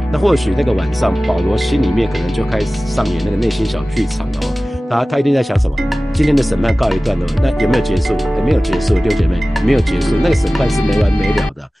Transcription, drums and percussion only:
0.02 closed hi-hat
0.33 open hi-hat, claves
0.47 closed hi-hat
0.70 closed hi-hat
0.78 open hi-hat
0.92 closed hi-hat
1.15 open hi-hat
1.24 open hi-hat, claves
1.38 closed hi-hat
1.61 closed hi-hat, claves
1.69 open hi-hat
1.83 closed hi-hat
2.15 open hi-hat, claves
2.29 closed hi-hat
2.52 closed hi-hat
2.60 open hi-hat
2.74 closed hi-hat
2.97 open hi-hat
3.05 open hi-hat
3.20 closed hi-hat
3.42 closed hi-hat
3.51 open hi-hat
3.65 closed hi-hat
3.96 open hi-hat, claves
4.11 closed hi-hat
4.33 closed hi-hat
4.42 open hi-hat
4.56 closed hi-hat
5.56 kick
5.78 claves
5.92 cross-stick, closed hi-hat
6.15 kick, closed hi-hat
6.23 closed hi-hat, claves
6.37 closed hi-hat
6.68 kick, claves
6.83 closed hi-hat
6.91 cross-stick
7.06 closed hi-hat
7.28 closed hi-hat
7.37 kick
7.60 claves
7.74 cross-stick, closed hi-hat
7.97 kick, closed hi-hat
8.05 closed hi-hat, claves
8.19 closed hi-hat
8.51 kick
8.65 closed hi-hat
8.73 cross-stick
8.87 kick, closed hi-hat
8.96 claves
9.10 closed hi-hat, claves
9.19 kick
9.42 claves
9.56 cross-stick, closed hi-hat
9.78 kick, closed hi-hat
9.87 closed hi-hat, claves
10.01 closed hi-hat
10.32 kick, claves
10.47 closed hi-hat
10.55 cross-stick
10.70 closed hi-hat
10.93 closed hi-hat
11.01 kick
11.24 claves
11.38 cross-stick, closed hi-hat

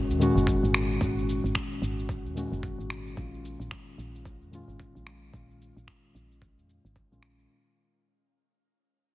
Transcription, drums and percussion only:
0.10 shaker
0.21 shaker
0.37 shaker
0.47 kick, shaker
0.64 shaker
0.74 finger snap, shaker
0.91 shaker
1.01 kick, shaker
1.18 shaker
1.29 shaker
1.45 shaker
1.55 finger snap, kick, shaker
1.72 shaker
1.83 shaker
1.99 shaker
2.09 kick, shaker
2.26 shaker
2.37 shaker
2.53 shaker
2.63 kick, shaker
2.80 shaker
2.90 finger snap, shaker
3.07 shaker
3.17 kick, shaker
3.34 shaker
3.45 shaker
3.61 shaker
3.71 finger snap, kick, shaker
3.88 shaker
3.99 shaker
4.15 shaker
4.25 kick, shaker
4.42 shaker
4.53 shaker
4.69 shaker
4.80 kick, shaker
4.96 shaker
5.07 finger snap, shaker
5.23 shaker
5.34 kick, shaker
5.50 shaker
5.62 shaker
5.77 shaker
5.88 finger snap, kick, shaker
6.05 shaker
6.16 shaker
6.32 shaker
6.42 kick, shaker
6.58 shaker
6.69 shaker
6.85 shaker
6.96 kick, shaker
7.12 shaker
7.23 finger snap, shaker
7.39 shaker

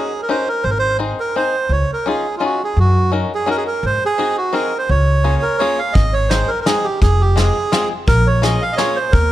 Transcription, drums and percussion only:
5.95 kick, closed hi-hat
6.31 snare, closed hi-hat
6.66 snare, closed hi-hat
7.02 kick, closed hi-hat
7.37 snare, closed hi-hat
7.72 snare, closed hi-hat
8.08 kick, closed hi-hat
8.43 snare, closed hi-hat
8.78 snare, closed hi-hat
9.13 kick, closed hi-hat

